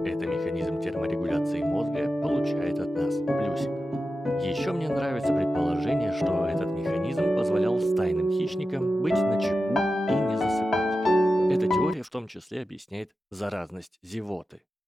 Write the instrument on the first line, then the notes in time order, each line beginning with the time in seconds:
grand piano
Already playing: E3 E4 A4 C#5
0.27 E3 E4 A4 B4
0.60 E3 E4 A4
0.95 E3 E4 A4 C#5
1.28 D3 D4 A4 D5
1.62 D3 E5
1.95 D3 D5
2.22 E5
2.28 D3 E4 G4 D5
2.62 D3
2.95 D3 B4
3.28 C#3 E4 G4 C#5
3.60 C#3
3.93 C#3
4.25 C#3 B4
4.57 C#3 A4
4.90 C#3 C#5
5.23 D3 D4 F#4 E5
5.55 D3 F#5
5.88 D3 E5
6.20 E3 C#4 G4 E5
6.54 E3
6.86 E3 C#5
7.17 F#3 D4 A4 D5
7.51 F#3
7.83 F#3
8.16 F#3
8.47 F#3
8.81 F#3
9.10 G3 D4 G4 E5
9.44 G3 D5
9.76 G3 G5
10.08 A3 C#4 E4 E5
10.41 A3 F#5
10.73 A3 G5
11.05 F#3 D4 F#4 A5
11.39 F#3
11.71 F#3 B5